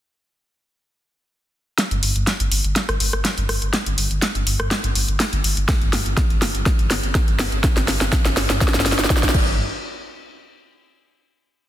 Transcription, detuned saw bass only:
1.91 1.99 G1 medium
2.03 2.11 G1 medium
2.16 2.23 G1 medium
2.40 2.48 G1 medium
2.52 2.60 G1 loud
2.64 2.72 G1 medium
2.89 2.97 G1 medium
3.00 3.09 G1 loud
3.13 3.21 G1 medium
3.38 3.45 G1 medium
3.49 3.58 G1 loud
3.62 3.70 G1 medium
3.86 3.94 G1 medium
3.98 4.07 G1 medium
4.11 4.19 G1 medium
4.35 4.43 G1 medium
4.47 4.55 G1 loud
4.60 4.67 G1 medium
4.84 4.92 G1 medium
4.95 5.04 G1 loud
5.08 5.16 G1 medium
5.33 5.41 G1 medium
5.44 5.53 G1 loud
5.57 5.65 G1 medium
5.82 5.89 G1 medium
5.93 6.02 G1 medium
6.06 6.14 G1 medium
6.30 6.38 G1 medium
6.42 6.51 G1 loud
6.55 6.62 G1 loud
6.79 6.87 G1 medium
6.91 6.99 G1 loud
7.04 7.11 G1 medium
7.28 7.36 G1 medium
7.39 7.48 G1 loud
7.52 7.60 G1 loud
7.77 7.84 G1 medium
7.88 7.97 G1 medium
8.01 8.09 G1 medium
8.25 8.33 G1 medium
8.37 8.46 G1 loud
8.50 8.58 G1 loud
8.74 8.82 G1 medium
8.86 8.94 G1 loud
8.99 9.06 G1 medium
9.23 9.31 G1 medium
9.34 9.57 G1 loud

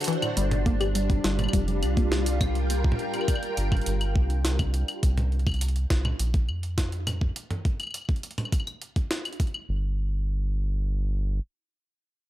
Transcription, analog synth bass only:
0.37 1.20 G1 loud
1.24 1.48 G1 medium
1.53 1.84 F1 medium
1.83 2.95 C2 medium
3.57 3.81 G1 medium
3.86 4.17 G1 loud
4.16 4.84 C2 loud
5.03 5.86 C2 loud
5.90 6.14 C2 medium
6.19 6.50 A#1 medium
6.49 7.32 F2 medium
9.69 11.40 G1 medium

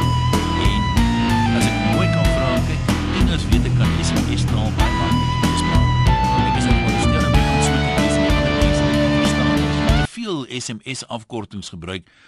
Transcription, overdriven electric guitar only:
0.01 0.30 E2 medium
0.01 0.30 B2 medium
0.33 0.63 E2 medium
0.33 0.63 B2 loud
0.33 0.63 E3 loud
0.65 0.93 E2 medium
0.65 0.93 B2 medium
0.97 1.27 A#2 loud
0.97 1.27 F3 loud
0.97 1.27 A#3 loud
1.28 1.58 A#2 loud
1.28 1.59 F3 loud
1.28 1.59 A#3 loud
1.60 1.90 A2 medium
1.60 1.90 E3 medium
1.60 1.91 A3 loud
1.92 2.21 A2 medium
1.92 2.21 E3 medium
2.24 2.54 E2 loud
2.24 2.54 B2 loud
2.24 2.55 E3 loud
2.56 2.85 E2 medium
2.56 2.85 B2 medium
2.88 3.18 E2 loud
2.88 3.18 B2 loud
2.88 3.18 E3 loud
3.21 3.49 E2 medium
3.21 3.49 B2 medium
3.52 3.80 E2 medium
3.52 3.81 B2 medium
3.83 4.13 E2 loud
3.83 4.14 B2 loud
3.83 4.14 E3 loud
4.15 4.44 E2 medium
4.15 4.44 B2 medium
4.48 4.76 E2 medium
4.48 4.76 B2 medium
4.78 5.09 E2 medium
4.78 5.09 B2 loud
4.78 5.09 E3 loud
5.11 5.39 E2 medium
5.11 5.40 B2 medium
5.43 5.73 E2 medium
5.43 5.73 B2 medium
5.43 5.73 E3 loud
5.74 6.03 E2 medium
5.74 6.03 B2 medium
6.06 6.36 B2 loud
6.06 6.36 F#3 loud
6.06 6.36 B3 loud
6.37 6.68 B2 loud
6.37 6.68 F#3 loud
6.37 6.68 B3 loud
6.70 7.00 A#2 loud
6.70 7.00 F3 loud
6.70 7.00 A#3 loud
7.02 7.30 A#2 medium
7.02 7.31 F3 medium
7.34 7.97 D3 medium
7.34 7.97 A3 loud
7.34 7.98 D4 loud
7.98 8.29 D3 medium
7.98 8.30 A3 medium
7.98 8.30 D4 medium
8.29 8.60 D3 medium
8.29 8.60 A3 medium
8.29 8.60 D4 medium
8.61 9.23 D3 loud
8.61 9.23 A3 loud
8.61 9.24 D4 loud
9.24 9.55 D3 medium
9.24 9.55 A3 medium
9.24 9.56 D4 medium
9.56 9.87 D3 medium
9.56 9.87 A3 medium
9.56 9.87 D4 loud
9.88 10.05 D3 loud
9.88 10.05 A3 loud
9.88 10.05 D4 loud

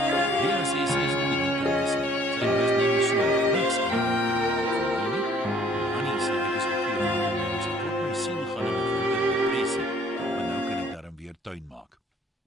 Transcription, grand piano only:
0.00 0.84 C#2 medium
0.00 0.84 C#3 medium
0.11 0.84 C#4 medium
0.11 0.84 F4 soft
0.11 0.85 G#4 medium
0.89 2.38 C#2 medium
0.89 2.38 C#3 medium
1.65 2.38 C#4 medium
1.65 2.38 F4 medium
1.65 2.38 G#4 medium
2.41 3.88 A#1 medium
2.41 3.88 A#2 medium
3.18 3.88 C#4 medium
3.18 3.88 G4 medium
3.18 3.88 A#4 medium
3.92 5.41 A#1 medium
3.92 5.41 A#2 medium
4.67 5.41 C4 medium
4.67 5.41 E4 medium
4.67 5.41 C5 medium
5.44 6.95 G#1 medium
5.44 6.95 G#2 medium
6.22 6.95 C4 soft
6.22 6.95 F4 medium
6.22 6.96 C5 medium
6.99 8.56 G#1 medium
6.99 8.56 G#2 medium
7.79 8.56 C4 soft
7.79 8.56 F4 soft
7.79 8.56 C5 soft
8.60 10.14 A#1 medium
8.60 10.14 A#2 medium
9.39 10.15 C#4 soft
9.39 10.15 F4 soft
9.39 10.15 A#4 soft
10.18 10.96 A#1 medium
10.18 10.96 A#2 soft
10.18 10.96 C#4 soft
10.18 10.96 G4 soft
10.18 10.96 A#4 soft

